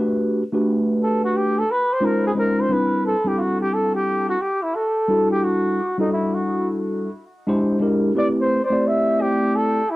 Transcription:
0.00 0.41 A3 medium
0.00 0.42 D4 medium
0.00 0.42 F#4 medium
0.00 0.42 G4 medium
0.00 0.43 B4 medium
0.52 1.62 A3 medium
0.52 1.62 D4 medium
0.52 1.63 F#4 medium
0.52 1.63 G4 medium
0.52 1.64 B4 medium
1.02 1.22 A4 medium
1.24 1.38 F#4 medium
1.36 1.60 G4 loud
1.59 1.73 A4 loud
1.71 1.94 B4 loud
1.93 2.06 C5 loud
2.00 2.31 G#3 medium
2.00 2.31 C#4 medium
2.00 2.32 D#4 medium
2.00 2.32 F4 medium
2.00 2.33 C5 loud
2.05 2.26 A#4 medium
2.27 2.32 G#4 loud
2.35 2.65 G#3 medium
2.35 2.66 C#4 medium
2.35 2.66 D#4 medium
2.35 2.66 F4 medium
2.35 2.62 A#4 loud
2.35 2.67 C5 medium
2.60 2.74 C5 loud
2.69 3.14 G3 medium
2.69 3.14 C4 medium
2.69 3.15 D4 medium
2.69 3.15 E4 medium
2.69 3.15 B4 medium
2.69 3.05 B4 medium
3.06 3.29 A4 medium
3.24 4.35 G3 medium
3.24 4.35 C4 medium
3.24 4.36 D4 medium
3.24 4.36 E4 medium
3.24 3.36 G4 medium
3.24 4.36 A4 medium
3.37 3.41 F4 medium
3.37 3.61 F#4 medium
3.61 3.75 G4 medium
3.74 3.94 A4 medium
3.95 4.27 G4 medium
4.30 4.42 F#4 loud
4.41 4.64 G4 medium
4.63 4.76 E4 medium
4.75 5.31 A4 medium
5.08 5.79 G3 medium
5.08 5.79 D4 medium
5.08 5.80 E4 medium
5.08 5.80 F#4 medium
5.08 5.80 A4 medium
5.31 5.45 G4 medium
5.43 5.99 F#4 medium
5.98 7.08 G3 medium
5.98 7.08 D4 medium
5.98 6.11 D#4 medium
5.98 7.08 E4 medium
5.98 7.09 F#4 medium
5.98 7.09 A4 medium
6.13 6.36 E4 medium
6.34 6.68 F#4 medium
7.47 7.77 G#3 loud
7.47 7.77 D4 medium
7.47 7.78 E4 medium
7.47 7.78 G4 medium
7.47 7.78 C5 loud
7.80 8.11 G#3 medium
7.80 8.11 D4 medium
7.80 8.11 E4 medium
7.80 8.12 G4 medium
7.80 8.12 A#4 medium
8.15 8.60 A3 medium
8.15 8.60 C4 medium
8.15 8.60 E4 medium
8.15 8.61 G4 medium
8.15 8.61 B4 medium
8.15 8.28 D5 medium
8.41 8.61 C5 medium
8.65 8.89 C5 medium
8.70 9.80 A3 medium
8.70 9.81 C4 medium
8.70 9.81 E4 medium
8.70 9.81 G4 medium
8.70 9.82 D5 medium
8.87 9.23 E5 medium
9.21 9.57 G4 loud
9.56 9.92 A4 medium
9.90 9.96 E4 medium

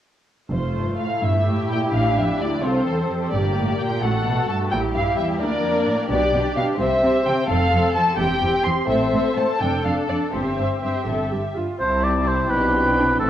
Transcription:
0.51 0.73 F1 soft
0.51 0.59 F2 soft
0.51 1.90 A3 soft
0.51 1.19 F4 soft
0.51 0.96 C5 soft
0.75 0.99 G2 soft
0.99 1.23 A2 soft
0.99 1.22 F5 medium
1.22 1.45 G1 soft
1.22 1.46 G2 soft
1.22 2.63 E4 soft
1.22 2.59 G4 soft
1.22 1.71 E5 soft
1.47 1.70 A2 soft
1.71 1.94 A#2 soft
1.71 1.79 G5 medium
1.93 2.15 A1 soft
1.93 2.17 A2 soft
1.93 2.62 D4 soft
1.93 2.16 F5 medium
2.17 2.25 F2 soft
2.17 2.40 E5 medium
2.40 2.63 D2 soft
2.40 2.64 D5 medium
2.63 2.86 C2 soft
2.63 3.33 C4 soft
2.63 2.86 F4 soft
2.63 3.33 A4 soft
2.63 3.33 C5 medium
2.86 3.09 E2 soft
2.86 2.94 A4 soft
3.09 3.33 F2 soft
3.09 4.01 G4 soft
3.32 3.54 G1 soft
3.32 3.56 G2 soft
3.32 4.01 A#3 soft
3.32 4.03 G4 soft
3.32 3.79 D5 medium
3.57 3.79 A2 soft
3.79 4.02 A#2 soft
3.79 4.03 G5 medium
4.03 4.24 A1 soft
4.03 4.26 A2 soft
4.03 4.70 A3 soft
4.03 4.70 F#4 soft
4.03 4.71 A4 soft
4.03 4.49 F#5 medium
4.26 4.48 B2 soft
4.48 4.71 G2 soft
4.48 4.56 A5 medium
4.71 4.93 A#1 medium
4.71 4.79 A#2 soft
4.71 5.41 G3 soft
4.71 5.41 E4 soft
4.71 5.39 G4 medium
4.71 4.80 G5 medium
4.94 5.02 G2 soft
4.94 5.17 F5 medium
5.17 5.40 E2 soft
5.17 5.25 E5 medium
5.39 5.64 D2 soft
5.39 6.10 A#3 soft
5.39 6.09 D4 soft
5.39 6.11 A#4 medium
5.39 6.09 D5 medium
5.64 5.87 F2 soft
5.87 5.95 A2 soft
6.10 6.32 B1 medium
6.10 6.18 B2 medium
6.10 6.32 D4 soft
6.10 6.78 G4 medium
6.10 6.32 G4 soft
6.10 6.56 D5 medium
6.33 6.41 B2 soft
6.33 6.55 D4 soft
6.33 6.55 G4 soft
6.56 6.64 B2 soft
6.56 6.79 D4 soft
6.56 6.78 G4 soft
6.56 6.65 F5 medium
6.79 7.01 C2 soft
6.79 6.88 C3 soft
6.79 7.01 C4 soft
6.79 7.01 G4 soft
6.79 7.49 C5 medium
6.79 7.25 E5 medium
7.02 7.12 C3 soft
7.02 7.24 C4 soft
7.02 7.24 G4 soft
7.25 7.35 C3 soft
7.25 7.48 C4 soft
7.25 7.48 G4 soft
7.25 7.49 G5 medium
7.49 7.70 F1 soft
7.49 7.58 F2 medium
7.49 7.70 C4 soft
7.49 7.70 A4 soft
7.49 8.16 A4 medium
7.49 7.94 F5 medium
7.71 7.81 F2 soft
7.71 7.93 C4 soft
7.71 7.93 A4 soft
7.95 8.04 F2 soft
7.95 8.17 C4 soft
7.95 8.17 A4 soft
7.95 8.18 A5 medium
8.18 8.40 E1 soft
8.18 8.26 E2 soft
8.18 8.40 C4 soft
8.18 8.40 G4 soft
8.18 8.89 G4 medium
8.18 8.64 G5 medium
8.41 8.50 E2 soft
8.41 8.63 C4 soft
8.41 8.64 G4 soft
8.65 8.73 E2 soft
8.65 8.87 C4 soft
8.65 8.88 G4 soft
8.65 8.89 C6 medium
8.88 9.10 A1 soft
8.88 8.97 A2 soft
8.88 9.11 C4 soft
8.88 9.11 A4 soft
8.88 9.58 C5 medium
8.88 9.35 E5 medium
9.12 9.21 A2 soft
9.12 9.35 C4 soft
9.12 9.35 A4 soft
9.36 9.45 A2 soft
9.36 9.60 C4 soft
9.36 9.59 A4 soft
9.36 9.60 A5 medium
9.60 9.83 F1 soft
9.60 9.69 F2 soft
9.60 9.83 D4 soft
9.60 10.32 A4 soft
9.60 9.83 A4 soft
9.60 9.84 G5 medium
9.84 9.93 F2 soft
9.84 10.08 D4 soft
9.84 10.08 A4 soft
9.84 9.93 F5 soft
10.09 10.17 F2 soft
10.09 10.33 D4 soft
10.09 10.33 A4 soft
10.09 10.17 D5 soft
10.33 10.56 G1 soft
10.33 10.42 G2 soft
10.33 10.57 C4 soft
10.33 11.44 G4 soft
10.33 10.57 C5 soft
10.33 11.54 E5 soft
10.58 10.66 G2 soft
10.58 10.81 C4 soft
10.58 10.81 C5 soft
10.82 10.91 G2 soft
10.82 11.07 C4 soft
10.82 11.07 C5 soft
11.07 11.30 G1 soft
11.07 11.15 G2 soft
11.07 11.30 A4 soft
11.32 11.40 G2 soft
11.32 11.57 G4 soft
11.55 11.65 G2 soft
11.55 11.80 F4 soft
11.80 12.47 C2 soft
11.80 12.47 C3 soft
11.80 12.47 C4 soft
11.80 13.16 C4 soft
11.80 13.16 E4 soft
11.80 12.47 E4 soft
11.80 12.05 C5 medium
11.80 12.48 A5 soft
12.04 12.29 D5 medium
12.28 12.52 C5 soft
12.50 13.21 B1 soft
12.50 13.21 B2 soft
12.50 13.19 D4 soft
12.50 12.73 G4 soft
12.50 13.19 B4 medium
12.50 13.21 G5 soft
12.74 12.82 G4 soft
12.97 13.05 D4 soft
13.19 13.30 A1 medium
13.19 13.30 A2 medium
13.19 13.30 C4 soft
13.19 13.30 E4 soft
13.19 13.30 E4 medium
13.19 13.30 A4 medium
13.19 13.30 A5 soft

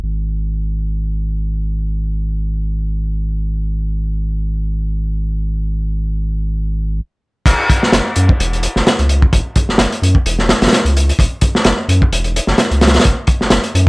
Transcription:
0.03 7.00 G#1 medium
7.46 7.54 F#1 loud
7.46 kick loud
7.46 closed hi-hat medium
7.46 crash medium
7.70 kick loud
7.70 closed hi-hat medium
7.83 snare medium
7.92 8.01 F#1 medium
7.92 snare loud
7.92 closed hi-hat medium
8.16 8.32 F#2 medium
8.16 closed hi-hat medium
8.29 kick loud
8.40 8.68 E1 loud
8.40 closed hi-hat medium
8.53 closed hi-hat soft
8.63 closed hi-hat medium
8.76 8.82 F#1 loud
8.76 snare soft
8.87 snare loud
8.87 closed hi-hat medium
8.99 9.26 C#2 medium
8.99 closed hi-hat soft
9.09 closed hi-hat medium
9.22 kick loud
9.33 9.41 F#1 loud
9.33 kick loud
9.33 closed hi-hat medium
9.56 kick loud
9.56 closed hi-hat medium
9.69 9.77 F#1 soft
9.69 snare soft
9.78 9.87 F#1 medium
9.78 snare loud
9.78 closed hi-hat medium
9.92 closed hi-hat soft
10.02 10.18 F#2 medium
10.02 closed hi-hat medium
10.15 kick medium
10.26 10.54 E1 loud
10.26 closed hi-hat medium
10.39 snare soft
10.49 snare loud
10.49 closed hi-hat medium
10.62 10.68 F#1 loud
10.62 snare loud
10.62 closed hi-hat medium
10.67 snare medium
10.67 closed hi-hat medium
10.73 snare loud
10.73 closed hi-hat medium
10.85 11.12 C#2 medium
10.85 closed hi-hat soft
10.97 closed hi-hat medium
11.09 closed hi-hat soft
11.19 11.27 F#1 loud
11.19 kick loud
11.19 closed hi-hat medium
11.41 kick loud
11.41 closed hi-hat medium
11.55 snare medium
11.64 11.73 F#1 medium
11.64 snare loud
11.64 closed hi-hat medium
11.88 12.04 F#2 medium
11.88 closed hi-hat medium
12.02 kick medium
12.12 12.40 E1 loud
12.12 closed hi-hat medium
12.24 closed hi-hat soft
12.36 closed hi-hat medium
12.47 12.54 F#1 loud
12.47 snare soft
12.58 snare loud
12.58 closed hi-hat medium
12.71 12.98 C#2 medium
12.71 closed hi-hat soft
12.81 snare medium
12.81 closed hi-hat medium
12.87 snare medium
12.87 closed hi-hat medium
12.94 snare medium
12.94 closed hi-hat medium
13.00 snare medium
13.00 closed hi-hat medium
13.04 13.13 F#1 loud
13.04 kick loud
13.04 closed hi-hat medium
13.27 kick loud
13.27 closed hi-hat medium
13.41 13.49 F#1 soft
13.41 snare soft
13.50 13.59 F#1 medium
13.50 snare loud
13.50 closed hi-hat medium
13.64 closed hi-hat soft
13.75 13.89 F#2 medium
13.75 closed hi-hat medium

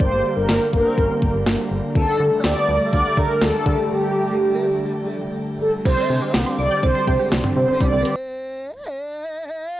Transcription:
0.00 0.10 G1 loud
0.00 5.81 D3 medium
0.00 1.91 G3 medium
0.00 1.91 A#3 medium
0.00 0.34 C5 loud
0.00 kick loud
0.12 0.22 G1 medium
0.37 0.47 G1 medium
0.37 0.72 A#4 medium
0.49 0.59 G1 loud
0.49 snare loud
0.73 0.84 G1 medium
0.73 1.67 A#4 medium
0.73 kick medium
0.98 1.08 G1 loud
0.98 kick medium
1.22 1.32 G1 loud
1.22 kick medium
1.34 1.45 G1 loud
1.46 1.57 G1 loud
1.46 snare loud
1.71 1.81 G1 medium
1.95 2.06 D2 loud
1.95 5.82 G3 medium
1.95 5.82 A3 medium
1.95 2.45 A4 loud
1.95 kick loud
2.20 2.30 D3 loud
2.44 2.54 D2 loud
2.44 2.92 D5 loud
2.44 snare loud
2.68 2.79 D2 loud
2.93 3.03 D2 loud
2.93 3.18 D5 loud
2.93 kick medium
3.17 3.27 D3 medium
3.17 3.42 A#4 loud
3.17 kick medium
3.42 3.52 D2 loud
3.42 3.92 A4 loud
3.42 snare loud
3.66 3.76 D3 loud
3.66 kick loud
3.90 5.33 G4 loud
5.61 5.72 A4 medium
5.85 5.96 C2 loud
5.85 8.16 D3 medium
5.85 8.16 G3 medium
5.85 5.93 G3 medium
5.85 8.16 C4 medium
5.85 6.31 C5 loud
5.85 kick loud
5.85 crash medium
5.98 6.05 C4 medium
6.10 6.20 C3 loud
6.22 6.30 G4 medium
6.34 6.44 C2 loud
6.34 6.42 G5 medium
6.34 snare loud
6.46 6.54 C6 medium
6.58 6.69 C2 loud
6.58 6.84 D5 loud
6.58 6.66 D6 medium
6.71 6.79 G6 medium
6.83 6.93 C2 loud
6.83 7.28 C5 loud
6.83 6.91 D6 loud
6.83 kick medium
6.95 7.03 C6 medium
7.07 7.18 C3 loud
7.07 7.15 G5 medium
7.07 kick medium
7.19 7.27 G4 medium
7.32 7.42 C2 loud
7.32 7.39 D4 medium
7.32 snare loud
7.44 7.52 C4 medium
7.44 mid tom medium
7.56 7.66 C3 loud
7.56 7.64 G3 medium
7.56 7.82 C5 medium
7.68 7.76 C4 medium
7.80 7.91 C2 loud
7.80 7.88 G3 medium
7.80 8.16 D5 loud
7.80 kick loud
7.80 closed hi-hat medium
7.93 8.03 C2 loud
7.93 8.00 C4 medium
8.05 closed hi-hat medium

